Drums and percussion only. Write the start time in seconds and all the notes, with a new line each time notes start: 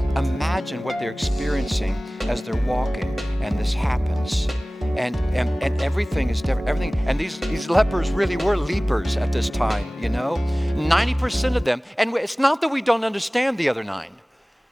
0.24 cabasa
1.22 kick, crash
1.71 kick
2.20 cross-stick, snare
2.53 kick
3.02 kick, cross-stick
3.18 cross-stick, snare
3.51 kick
3.83 kick
4.32 kick
4.49 cross-stick, snare
5.14 kick
5.63 cross-stick
5.79 snare
6.12 kick
6.44 kick
6.93 kick
7.42 cross-stick, snare
7.75 kick
8.24 kick, cross-stick
8.40 cross-stick, snare
8.73 kick
9.70 cross-stick, snare
11.00 snare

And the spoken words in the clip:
Imagine what they're experiencing as they're walking and this happens and, and, and everything is different. Everything, and these, these lepers really were leapers at this time, you know? 90% of them, and it's not that we don't understand the other nine.